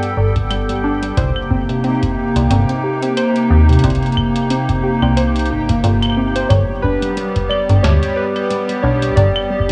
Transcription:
Already playing: G3 B3 G4 A4 G5
0.03 closed hi-hat
0.17 G1
0.36 kick, closed hi-hat
0.51 G3, closed hi-hat, claves
0.69 G3, closed hi-hat
0.84 D4
1.02 G3, closed hi-hat
1.17 C2 C3 A#3 D#4 C5, kick, closed hi-hat
1.36 claves
1.51 C4, kick
1.69 C3, closed hi-hat
1.84 C4, closed hi-hat
2.02 kick, closed hi-hat
2.36 C2, closed hi-hat
2.50 G1 C4, closed hi-hat
2.69 C4, closed hi-hat
2.84 G4
3.02 C4, closed hi-hat
3.17 C5, closed hi-hat, claves
3.36 closed hi-hat
3.50 D#2 C4
3.69 C3, closed hi-hat
3.73 closed hi-hat
3.79 closed hi-hat
3.84 C2 C4, kick, closed hi-hat
3.90 closed hi-hat
3.95 closed hi-hat
4.03 closed hi-hat
4.06 closed hi-hat
4.12 closed hi-hat
4.17 kick, claves
4.36 closed hi-hat
4.50 C4, closed hi-hat
4.69 C4, kick, closed hi-hat
4.84 G4
5.02 C2 C4, claves
5.17 C5, closed hi-hat
5.36 closed hi-hat
5.39 closed hi-hat
5.46 closed hi-hat
5.50 G1 D#4
5.69 A#3, kick, closed hi-hat
5.84 G1 F4, closed hi-hat
6.03 closed hi-hat, claves
6.05 claves
6.10 claves
6.12 claves
6.15 C4, claves
6.36 C5, closed hi-hat
6.49 G1 G3 B3 G4 C#5, kick, closed hi-hat, claves
6.69 G3
6.82 D4 B4, kick
7.02 G3, closed hi-hat
7.17 G3, closed hi-hat
7.36 kick, closed hi-hat
7.49 G3 D5, claves
7.69 G1 G2, closed hi-hat
7.82 D2 G3 C#5, snare, closed hi-hat
8.02 closed hi-hat
8.16 B4
8.36 closed hi-hat, claves
8.50 G3, closed hi-hat
8.69 G3, closed hi-hat
8.82 B1 D4 C#5
9.02 G3, closed hi-hat
9.16 G1 G3 D5, kick, closed hi-hat
9.36 claves
9.50 G3
9.60 kick

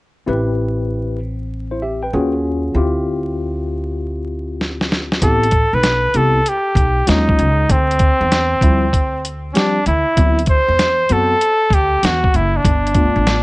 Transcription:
0.26 A1 C4 E4 G4 B4
1.71 E4 C5
1.82 G4 E5
2.03 B4 G5
2.13 D#2 C#4 F4 F#4 G#4
2.74 D2 C4 E4 F4 G4
4.61 snare
4.81 snare
4.92 snare
5.12 snare
5.22 A1 B3 C4 E4 G4 A4, kick, closed hi-hat
5.43 closed hi-hat
5.51 kick, closed hi-hat
5.73 B1 B4
5.83 snare, closed hi-hat
6.14 C2 B3 C4 E4 G4 A4, closed hi-hat
6.46 G4, closed hi-hat
6.75 B1, kick, closed hi-hat
7.07 D#2 F#3 G#3 C#4 D#4 F4, snare, closed hi-hat
7.29 kick
7.39 C#2, closed hi-hat
7.69 D2 C4, kick, closed hi-hat
7.91 closed hi-hat
7.99 kick, closed hi-hat
8.21 E2
8.32 snare, closed hi-hat
8.61 D2 F3 G3 C4 E4, kick, closed hi-hat
8.93 kick, closed hi-hat
9.25 closed hi-hat
9.53 F3 G3 C4 C#4 G4, closed hi-hat
9.57 D4, snare
9.86 D2 E4, closed hi-hat
10.17 D2 F#3 B3 C4 E4, kick, closed hi-hat
10.39 closed hi-hat
10.46 C5, kick, closed hi-hat
10.68 E2
10.79 snare, closed hi-hat
11.09 F#2 F#3 B3 C4 F#4 A4, closed hi-hat
11.41 closed hi-hat
11.70 D2 G4, kick, closed hi-hat
12.03 E2 F#4, snare, closed hi-hat
12.24 kick
12.34 F#1 E4, closed hi-hat
12.57 D4
12.65 G1, kick, closed hi-hat
12.87 closed hi-hat
12.95 A3 B3 D4 F4, kick, closed hi-hat
13.16 A1
13.27 snare, closed hi-hat

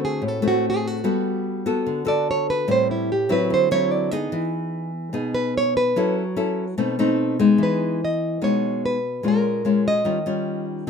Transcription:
Already playing: D3 A3 C4 F#4
0.05 G#4
0.22 A2
0.28 A4
0.42 A3 C4 F#4
0.48 F#4
0.70 G#4
0.87 F#4
1.04 G3 B3 F#4 A4
1.66 B3 F#4 A4
1.86 D3
2.05 B3 F#4 A4 D5
2.31 C#5
2.50 B4
2.68 A2 G3 C4 E4 C5
2.91 E4
3.12 G4
3.29 F#3 C4 E4 B4
3.50 D3 C5
3.71 F#3 C4 E4 C#5
3.92 D5
4.11 B3 D#4 G#4 D#5
4.32 E3
5.13 B2 B3 D#4 G#4
5.35 B4
5.58 C#5
5.77 B4
5.96 F#3 C#4 E4 A4
6.36 C#4 E4 A4
6.78 B2 A3 C4 D#4
6.99 A3 C4 D#4
7.39 G#3 B3 D#4
7.58 E3
7.63 B4
8.05 D#5
8.42 B2 G#3 B3 D#4 C#5
8.86 B4
9.23 A#2 G#3 C#4 F4
9.28 A#4
9.65 G#3 C#4 F4
9.88 D#5
10.05 D#3 G3 C#4 F4
10.26 G3 C#4 F4

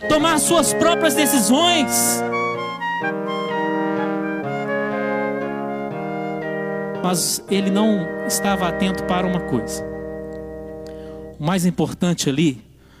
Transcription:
Already playing: F2 G#3 C4 G#4 D#5
0.19 C#3 G#3 F5
0.45 C#5
0.66 C#4 G#4 D#5
0.91 G5
1.13 G#3 C#4 G#4 G#5
1.60 A#2 A#3 F5
2.08 C#4 A#4
2.31 C#6
2.54 C#4 A#4 C6
2.80 A#5
3.00 D#3 G3 G5
3.26 C6
3.48 G3 D#4 A#4 A#5
3.96 D#4 A#4 G#5
4.20 G5
4.42 C#3 G#3 F5
4.66 C#5
4.90 G#3 C#4 F4 C5
5.40 G#3 F4 C#5
5.66 F5
5.90 D#3 G3 F5
6.41 G3 G4 A#4 D#5
6.95 G4 A#4
7.48 D#3 G3 D#5
7.55 G3
7.62 D#4
7.69 G4
7.76 A#4
7.83 G5

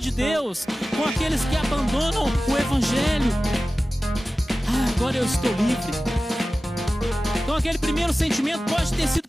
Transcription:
Already playing: F1
0.10 tambourine
0.21 G#3, reverse cymbal
0.68 snare
0.81 snare
0.92 G#3, snare
1.05 snare
1.16 F1 F3, kick, closed hi-hat, crash, tambourine, sub drop
1.29 snare, tambourine
1.40 C4, snare, closed hi-hat
1.53 F3, kick, tambourine
1.63 F3, snare, clap, closed hi-hat, tambourine
1.77 G#3, snare, tambourine
1.87 F3, snare, closed hi-hat
2.01 tambourine
2.11 D#3, closed hi-hat, tambourine
2.24 A#3, snare, tambourine
2.35 kick, open hi-hat
2.48 snare, tambourine
2.59 F1 F3, snare, clap, closed hi-hat, tambourine
2.72 kick, tambourine
2.83 F3, snare, closed hi-hat
2.89 snare, closed hi-hat
2.96 snare, closed hi-hat, tambourine
3.02 snare, closed hi-hat
3.07 F1 G#3, kick, closed hi-hat, tambourine
3.20 A#3, snare, tambourine
3.30 G#3, closed hi-hat
3.44 snare, tambourine
3.54 F3, snare, clap, closed hi-hat, tambourine
3.68 tambourine
3.78 kick, closed hi-hat
3.91 tambourine
4.02 G#3, closed hi-hat, tambourine
4.15 snare, tambourine
4.25 F1, snare, closed hi-hat
4.38 muted upright bass stroke, kick, tambourine
4.49 F1, snare, clap, closed hi-hat, tambourine
4.63 snare, tambourine
4.73 G#3, closed hi-hat
4.87 snare, tambourine
4.97 F1 F3, kick, closed hi-hat, tambourine
5.10 snare, tambourine
5.21 C4, snare, closed hi-hat
5.34 F3, kick, tambourine
5.45 F3, snare, clap, closed hi-hat, tambourine
5.58 G#3, snare, tambourine
5.68 F3, snare, closed hi-hat
5.82 tambourine
5.92 F1 D#3, closed hi-hat, tambourine
6.05 A#3, snare, tambourine
6.16 kick, open hi-hat
6.29 snare, tambourine
6.40 F3, snare, clap, closed hi-hat, tambourine
6.53 kick, tambourine
6.64 G#1 F3, closed hi-hat
6.77 snare, tambourine
6.87 F1 G#3, kick, closed hi-hat, tambourine
7.01 A#3, snare, tambourine
7.11 G#3, closed hi-hat
7.24 snare, tambourine
7.35 F3, snare, clap, closed hi-hat, tambourine
7.48 tambourine
7.59 kick, closed hi-hat
7.72 tambourine
7.82 G#3, closed hi-hat, tambourine
7.95 snare, tambourine
8.06 C2, closed hi-hat
8.20 kick, tambourine
8.30 snare, clap, closed hi-hat, tambourine
8.43 snare, tambourine
8.54 G#3, closed hi-hat
8.67 snare, tambourine
8.78 F1 F3, kick, closed hi-hat, tambourine
8.91 snare, tambourine
9.01 C4, snare, closed hi-hat
9.15 tambourine

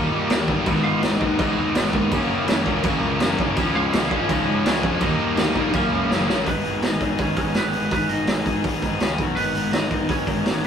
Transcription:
Already playing: D#2 D#3 G3 A#3 D#4
0.12 A#2
0.29 D#2 D#3 G3 A#3 D#4, snare, crash
0.47 G1 D#3 G3 A#3 D#4, kick
0.65 G#1 G#2 D#3 G#3 B3 D#4, kick, crash
0.84 G#1 F4 F5
1.02 G#1 G#2 D#3 G#3 B3 D#4 D#5, snare, crash
1.20 D#2 G#2 D#3 G#3 B3 D#4, kick
1.38 G#1 G#2 D#3 G#3 B3 D#4 D#5, kick, crash
1.57 D#2
1.75 G#1 G#2 D#3 G#3 B3 D#4 B4, snare, crash
1.93 G#1 G#2 D#3 G#3 A#3 B3 D#4 A#4, kick
2.11 F#1 F#2 C#3 F#3 A#3 C#4, kick, crash
2.29 F#1
2.48 F#1 F#2 C#3 F#3 A#3 C#4, snare, crash
2.66 C#2 F#2 C#3 F#3 A#3 C#4, kick
2.83 F#1 F#2 C#3 F#3 A#3, kick, crash
2.87 C#4
3.02 C#2
3.20 F#1 F#2 C#3 F#3 A#3 C#4, snare, crash
3.38 F#1 F#2 C#3 F#3 A#3 C#4, kick
3.56 C#2 C#3 F3 G#3 C#4, kick, crash
3.75 C#2 F4 F5
3.93 C#2 C#3 F3 G#3 C#4, snare, crash
4.11 G#1 C#3 F3 G#3 C#4, kick
4.28 C#2 C#3 F3 G#3 C#4 D#4 D#5, kick, crash
4.47 G#2
4.65 C#2 C#3 F3 G#3 C#4 C#5, snare, crash
4.82 F2 C#3 F3 G#3 C#4, kick
5.00 D#2 D#3 G3 A#3 D#4 D#5, kick, crash
5.19 D#2
5.37 D#2 D#3 G3 A#3 D#4, snare, crash
5.55 A#1 D#3 G3 A#3 D#4, kick
5.73 F#1 F#2 C#3 F#3 A#3 C#4 A#4, kick, crash
5.90 C#2
6.10 F#1 F#2 C#3 F#3 A#3 C#4, snare
6.28 A#1 F#2 C#3 F#3 A#3 C#4, snare
6.46 G#1 G#2 D#3 G#3 B3 D#4 G#4 B4, kick, open hi-hat
6.64 G#2 D#3 G#3 B3 D#4 G#4, open hi-hat
6.82 G#1 G#2 D#3 G#3 B3 D#4 G#4 D#5, snare, open hi-hat
7.00 G#2 D#3 G#3 B3 D#4 G#4, kick, open hi-hat
7.18 G#1 G#2 D#3 G#3 B3 C#4 D#4 G#4 C#5, kick, open hi-hat
7.36 G#2 D#3 G#3 B3 D#4 G#4, kick, open hi-hat
7.54 G#1 G#2 D#3 G#3 B3 D#4 G#4 B4, snare, open hi-hat
7.73 G#2 D#3 G#3 B3 D#4 G#4, open hi-hat
7.91 G#1 G#2 D#3 G#3 B3 D#4 G#4 B4, kick, open hi-hat
8.09 G#1 G#2 D#3 G#3 B3 D#4 G#4 D#5, open hi-hat
8.27 G#1 G#2 D#3 G#3 B3 D#4 G#4, snare, open hi-hat
8.46 G#2 D#3 G#3 B3 D#4 G#4, kick, open hi-hat
8.64 G#1 G#2 D#3 G#3 B3 D#4 G#4, kick, open hi-hat
8.82 G#2 D#3 G#3 B3 D#4 G#4, kick, open hi-hat
9.00 C#2 C#3 G#3 C#4 G#4, snare, open hi-hat
9.18 B1 B2 F#3 B3 F#4, kick, open hi-hat
9.36 G#1 G#2 D#3 G#3 B3 D#4 B4, open hi-hat
9.55 G#2 D#3 G#3 B3 D#4, open hi-hat
9.73 G#1 G#2 D#3 G#3 B3 D#4 D#5, snare, open hi-hat
9.90 G#2 D#3 G#3 B3 D#4, kick, open hi-hat
10.08 G#1 G#2 D#3 G#3 B3 C#4 D#4 C#5, kick, open hi-hat
10.27 G#2 D#3 G#3 B3 D#4, kick, open hi-hat
10.44 G#1 G#2 D#3 G#3 B3 D#4, snare, open hi-hat
10.63 G#2 D#3, open hi-hat

